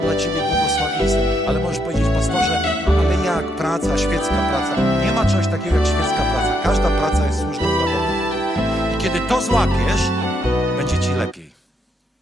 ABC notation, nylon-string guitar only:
X:1
M:2/4
L:1/8
Q:"Swing" 1/4=127
K:G
V:1 name="Nylon-string guitar"
[G,DGB]2 [G,DGB]2 | [G,EGB]2 [G,EGB] [EGB] | [A,,E,A,^CE^c]2 [A,CEc] [A,CEc] | [D,G,DGA]2 [A,DFA] [DFA] |
[G,DGB]2 [G,DGB]2 | [C,E,G,CEc]2 [G,CEc]2 | [D,A,DFd]2 [A,DFd] [DFd] | [G,DAB]2 [G,DAB] [DAB] |
[K:Em] [E,G,EGB]2 [G,EGB] [EGB] | [A,,E,A,CEc]2 [A,CEc] [A,CEc] | [F,A,CFc]2 [A,CFc] [CFc] | [B,^DFB]2 [B,DFB] [DFB] |]